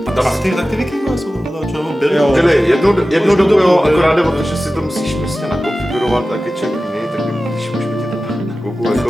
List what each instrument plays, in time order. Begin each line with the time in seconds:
0.07 fretless electric bass G1, clean electric guitar G3, alto saxophone D5
0.25 alto saxophone C5
0.34 muted clean electric guitar stroke
0.51 clean electric guitar A#3, fm electric piano A#3 D4 F4 A4
0.63 fretless electric bass F1, alto saxophone A#4
0.79 clean electric guitar C4, alto saxophone G4
0.90 alto saxophone G4, muted clean electric guitar stroke
1.07 fretless electric bass G1, fm electric piano A#3 D4 F4 A4, clean electric guitar D4
1.18 muted clean electric guitar stroke, muted fretless electric bass stroke
1.35 fretless electric bass A#1
1.46 clean electric guitar D4
1.63 fretless electric bass A#1, fm electric piano A#3 D4 F4 A5, clean electric guitar A#3
1.75 alto saxophone A#4
1.90 clean electric guitar C4
2.01 muted clean electric guitar stroke
2.18 fm electric piano A#3 D4 F4 A4, clean electric guitar D4
2.29 fretless electric bass C2, clean electric guitar C4, alto saxophone D5
2.47 alto saxophone C5
2.57 muted clean electric guitar stroke
2.73 fm electric piano A#3 D4 D#4 G4, clean electric guitar C4
2.85 fretless electric bass A#1, alto saxophone A#4
3.02 clean electric guitar D4, alto saxophone G4
3.12 alto saxophone G4, muted clean electric guitar stroke
3.29 fretless electric bass D2, fm electric piano A#3 D4 D#4 F#4, clean electric guitar D#4
3.37 fretless electric bass D#2, fm electric piano G4, muted clean electric guitar stroke
3.68 clean electric guitar D#4
3.85 fretless electric bass C2, fm electric piano A#3 D4 D#4 G4, clean electric guitar C4
3.96 fretless electric bass C2, clean electric guitar A#3, alto saxophone A#4
4.13 muted clean electric guitar stroke
4.23 fretless electric bass F1, fm electric piano A3 C4 D#4 G4, alto saxophone D5
4.40 clean electric guitar A3
4.51 analog synth pad D#3 F3 A3 C4 F4, clean electric guitar F3
4.75 alto saxophone B4
4.79 alto saxophone C5, muted clean electric guitar stroke
4.96 fm electric piano A3 C4 D#4 G4, clean electric guitar A3
5.07 fretless electric bass G1
5.24 clean electric guitar C4
5.35 alto saxophone D#5, muted clean electric guitar stroke
5.51 fretless electric bass F1, fm electric piano A3 C4 D#4 G4, clean electric guitar D4
5.62 alto saxophone F5, muted clean electric guitar stroke, muted fretless electric bass stroke
5.79 fretless electric bass G1
5.90 clean electric guitar D4, alto saxophone G5
6.07 fretless electric bass A1, fm electric piano A3 C4 D#4 G4, clean electric guitar A3
6.19 alto saxophone C5
6.35 clean electric guitar C4
6.46 muted clean electric guitar stroke
6.62 fm electric piano A3 C4 D#4 G4, clean electric guitar D4
6.73 analog synth pad A#2 D3, clean electric guitar A#3, alto saxophone D5
7.01 muted clean electric guitar stroke
7.18 fm electric piano A#2 A3 C4 D4 F4, clean electric guitar D4
7.30 alto saxophone C5
7.46 clean electric guitar C4
7.57 muted clean electric guitar stroke
7.74 fm electric piano A#2 A3 C4 D4 F4, clean electric guitar A#3, alto saxophone D5
7.85 muted clean electric guitar stroke
8.13 clean electric guitar A3
8.29 fm electric piano A#2 A3 C4 D4 F4, clean electric guitar A#3
8.40 clean electric guitar G3
8.57 muted clean electric guitar stroke
8.85 fm electric piano A#2 A3 C4 D4 F4, clean electric guitar A3
8.95 fretless electric bass G1, analog synth pad D3 F3 G3 A#3 F4, clean electric guitar A#3, alto saxophone D5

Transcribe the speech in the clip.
A tam ty, tak ty vikingové jsou tam zadáčo, nebo byli? Jo. Byli, jednu, jednu dobu dobu jo, akorát jde o to, že si to musíš prostě nakonfigurovat a keď člověk línej, tak kdy, když už by ti to na, na Gogu Ne, jako...